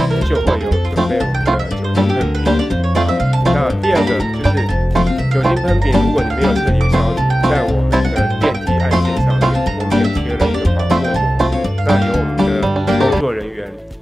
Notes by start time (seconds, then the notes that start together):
Already playing: C2 C3 E3 G3 C4 E4 C5
0.10 A#4
0.21 D2 A2 C5
0.35 A#4
0.46 E2 G2 G3 C4 E4 A4
0.61 G#4
0.71 F2 A4
0.85 F4
0.96 F3 A3 C4 F4
1.09 C4 F4
1.20 C2 E2 A5
1.34 G5
1.46 F2 A3 C4 F4 F5
1.59 E5
1.71 G2 D5
1.84 C5
1.95 G3 A#3 D4 G4 A4
2.09 D4 G4
2.21 D2 D3 A#4
2.35 B4
2.45 G3 A#3 D4 G4 C5
2.59 D4 G4 D5
2.70 F2 C5
2.84 C#5
2.95 F3 A3 C4 F4 D5
3.08 C4 F4 E5
3.20 C2 C3 F5
3.33 A5
3.45 F3 A3 C4 F4
3.58 C4 F4
3.70 G2
3.83 A5
3.95 G3 A#3 D4 G4 A#5
4.07 D4 G4 B5
4.20 A2 A#5
4.33 D5
4.44 G2 G3 D4 G5
4.57 A#5
4.69 F1 F2 A5
4.95 F3 A3 C4 F4
5.07 C4 F4 F5
5.18 C2 E2 E5
5.31 F5
5.43 F2 A3 C4 F4 G5
5.56 A5
5.68 G1 G2 A#5
5.82 A#5
5.92 G3 A#3 D4 G4 A5
6.05 D4 G4
6.18 D2 D3 G5
6.30 F5
6.41 G3 A#3 D4 G4
6.55 D4 G4 G5
6.67 F1 F2
6.81 D6
6.92 F3 A3 C4 F4 C6
7.17 C2 C3 A5
7.30 G5
7.43 F3 A3 C4 F4
7.55 C4 F4 A5
7.68 C2 C3
7.92 E3 G3 C4 E4 A5
8.05 C4 E4 F#5
8.16 G2 A2 G5
8.30 C5
8.41 G2 G3 C4 E4 E5
8.54 G5
8.67 F2 A5
8.80 A#5
8.91 F3 A3 C4 F4 C6
9.05 A#5
9.16 C2 C3 A5
9.30 C5
9.41 F3 A3 C4 F4 F5
9.54 C4 F4 A5
9.66 G2 A#5
9.80 A5
9.90 G3 A#3 D4 G4 G5
10.03 D4 G4 E5
10.15 D2 D3 D5
10.30 G4
10.40 E2 G3 A#3 D4 G4 A#4
10.54 D4 G4 D5
10.65 F2 C5
10.79 D5
10.90 F3 A3 C4 F4 E5
11.04 G5
11.14 C2 C3 A5
11.39 F3 A3 C4 F4
11.52 C4 F4 C#5
11.64 G2 D5
11.78 F5
11.89 G3 A#3 D4 G4 G5
12.02 F5
12.13 D2 D3
12.38 G3 A#3 D4 G4
12.62 G1 G2 G3
12.76 D4
12.87 G3 A#3 D4 G4 D5 G5
13.00 D4 G4 A#4
13.12 D2 D3 G3 G4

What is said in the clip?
就会有准备我们的酒精喷瓶，好，那第二个就是酒精喷瓶，如果你没有彻底消毒，在我们的电梯按键上面，我们也贴了一个保护膜，那由我们的工作人员